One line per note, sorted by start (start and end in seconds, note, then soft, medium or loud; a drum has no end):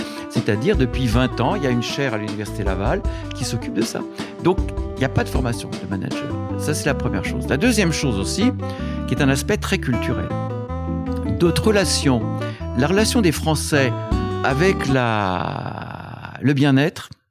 0.00 0.35 D4 medium
0.16 0.32 E4 medium
0.16 closed hi-hat soft
0.35 0.51 D4 medium
0.35 snare medium
0.35 closed hi-hat medium
0.54 0.75 C4 medium
0.54 0.70 E4 medium
0.54 closed hi-hat medium
0.74 0.89 A1 medium
0.74 1.11 B3 loud
0.74 0.89 E4 medium
0.74 kick medium
0.74 closed hi-hat medium
0.93 1.09 F#1 medium
0.93 1.23 F#4 medium
0.93 kick medium
0.93 closed hi-hat soft
1.12 1.72 A1 medium
1.12 1.32 G4 medium
1.12 kick medium
1.12 closed hi-hat medium
1.31 1.47 E4 medium
1.31 1.90 F#4 medium
1.31 closed hi-hat soft
1.51 1.66 C4 medium
1.51 closed hi-hat medium
1.70 2.00 D4 medium
1.70 closed hi-hat medium
1.89 2.28 E4 loud
1.89 snare medium
1.89 closed hi-hat medium
2.08 2.24 E4 medium
2.08 closed hi-hat medium
2.28 2.43 D4 medium
2.28 snare loud
2.28 closed hi-hat medium
2.46 2.62 A1 medium
2.46 2.65 A3 medium
2.46 2.62 E4 medium
2.46 snare soft
2.46 closed hi-hat medium
2.66 2.81 G1 medium
2.66 3.02 G3 medium
2.66 2.81 D4 medium
2.66 kick medium
2.66 closed hi-hat medium
2.85 3.00 G1 medium
2.85 3.15 E4 medium
2.85 kick medium
2.85 closed hi-hat medium
3.03 3.64 G1 medium
3.03 3.24 E4 medium
3.03 kick medium
3.03 closed hi-hat medium
3.22 3.43 D4 medium
3.22 3.38 D4 medium
3.22 snare soft
3.22 closed hi-hat medium
3.42 3.62 B3 medium
3.42 3.58 B3 medium
3.42 closed hi-hat medium
3.61 3.81 A3 medium
3.61 3.92 D4 medium
3.61 closed hi-hat medium
3.81 6.07 G3 medium
3.81 snare loud
3.81 closed hi-hat medium
4.00 4.16 E4 medium
4.00 closed hi-hat medium
4.19 4.35 D4 medium
4.19 snare medium
4.19 closed hi-hat medium
4.39 4.54 E4 medium
4.39 closed hi-hat medium
4.58 4.73 G1 medium
4.58 4.73 D4 medium
4.58 kick loud
4.58 closed hi-hat medium
4.77 4.92 E1 medium
4.77 5.07 E4 medium
4.77 kick medium
4.77 closed hi-hat medium
4.96 5.57 G1 medium
4.96 snare soft
4.96 closed hi-hat medium
5.15 5.31 D4 medium
5.15 snare soft
5.15 closed hi-hat medium
5.34 5.50 B3 medium
5.34 kick loud
5.34 closed hi-hat medium
5.53 5.84 D4 medium
5.53 closed hi-hat medium
5.72 snare loud
5.72 closed hi-hat medium
5.91 6.07 E4 medium
5.91 closed hi-hat medium
6.11 6.26 D4 medium
6.11 6.33 D4 medium
6.11 snare loud
6.11 closed hi-hat medium
6.30 6.46 G2 medium
6.30 6.53 C4 medium
6.30 6.45 E4 medium
6.30 closed hi-hat medium
6.49 6.80 G2 medium
6.49 6.72 B3 medium
6.49 6.65 D4 medium
6.69 6.89 A3 medium
6.69 6.99 F#4 medium
6.87 7.18 D2 medium
6.87 7.01 F#3 medium
6.87 7.01 A3 medium
6.87 7.01 B3 medium
6.87 7.29 B3 medium
7.06 7.22 D4 medium
7.25 7.56 D2 medium
7.25 7.39 F#3 medium
7.25 7.39 A3 medium
7.25 7.49 A3 medium
7.25 7.39 B3 medium
7.25 7.41 B3 medium
7.45 7.68 G3 medium
7.45 7.75 D4 medium
7.64 7.94 D2 medium
7.64 7.87 A3 medium
7.83 8.24 B3 medium
7.83 7.98 E4 medium
8.02 8.32 D2 medium
8.02 8.17 D4 medium
8.21 8.40 G3 medium
8.21 8.36 E4 medium
8.40 8.70 G2 medium
8.40 8.49 B3 medium
8.40 8.56 D4 medium
8.59 8.78 C4 medium
8.59 8.89 F#4 medium
8.78 9.09 D2 medium
8.78 9.16 F#3 medium
8.78 9.17 A3 medium
8.78 9.16 B3 medium
8.78 9.51 D4 medium
8.98 9.13 D4 medium
9.16 9.47 D2 medium
9.16 9.30 F#3 medium
9.16 9.31 A3 medium
9.16 9.32 B3 medium
9.16 9.31 B3 medium
9.35 9.65 D4 medium
9.55 9.85 D2 medium
9.73 9.89 E4 medium
9.93 10.23 E2 medium
9.93 10.08 D4 medium
9.93 10.13 E4 loud
10.11 10.29 D4 medium
10.11 10.27 E4 medium
10.30 10.61 A2 medium
10.30 10.44 E3 medium
10.30 10.45 A3 medium
10.30 10.48 C4 loud
10.30 10.45 C4 medium
10.30 10.46 E4 medium
10.50 10.68 B3 medium
10.50 10.80 F#4 medium
10.69 10.99 E2 medium
10.69 11.04 C4 medium
10.87 11.41 E3 medium
10.87 11.42 A3 medium
10.87 11.42 C4 medium
10.87 11.03 E4 medium
11.06 11.37 E2 medium
11.06 11.25 B3 medium
11.06 11.22 C4 medium
11.25 11.44 A3 medium
11.25 11.55 D4 medium
11.45 11.75 E2 medium
11.45 11.65 B3 medium
11.64 12.04 C4 medium
11.64 11.79 E4 medium
11.83 12.13 E2 medium
11.83 11.98 D4 medium
12.02 12.23 A3 medium
12.02 12.17 E4 medium
12.21 12.51 A2 medium
12.21 12.34 E3 medium
12.21 12.34 A3 medium
12.21 12.40 C4 medium
12.21 12.35 D4 medium
12.21 12.36 E4 medium
12.40 12.49 D4 medium
12.40 12.70 F#4 medium
12.60 12.89 E2 medium
12.60 13.32 E4 medium
12.78 12.93 E4 medium
12.97 13.27 E2 medium
12.97 13.12 C4 medium
13.16 13.46 D4 medium
13.36 13.65 E2 medium
13.54 13.69 E4 medium
13.73 14.03 A2 medium
13.73 14.13 A3 medium
13.73 13.88 D4 medium
13.73 14.14 E4 medium
13.92 14.07 E4 medium
14.11 14.41 G2 medium
14.11 14.25 F#3 medium
14.11 14.25 A3 medium
14.11 14.25 B3 medium
14.11 14.50 B3 medium
14.11 14.26 D4 medium
14.11 14.52 F#4 loud
14.11 kick medium
14.11 closed hi-hat medium
14.31 14.61 F#4 medium
14.31 closed hi-hat medium
14.50 14.79 D2 medium
14.50 14.78 B3 medium
14.50 14.78 G4 medium
14.50 snare soft
14.50 closed hi-hat medium
14.68 14.93 F#3 medium
14.68 14.93 A3 medium
14.68 14.93 D4 medium
14.68 14.84 D4 medium
14.68 closed hi-hat medium
14.79 14.83 B3 medium
14.79 14.83 G4 medium
14.88 14.93 D2 medium
14.88 14.93 B3 medium
14.88 14.93 F#4 medium
14.88 closed hi-hat medium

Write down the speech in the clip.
C'est-à-dire, depuis 20 ans, il y a une chaire à l'Université Laval qui s'occupe de ça. Donc, il n'y a pas de formation de manager. Ça, c'est la première chose. La deuxième chose aussi, qui est un aspect très culturel. D'autres relations. La relation des Français avec le bien-être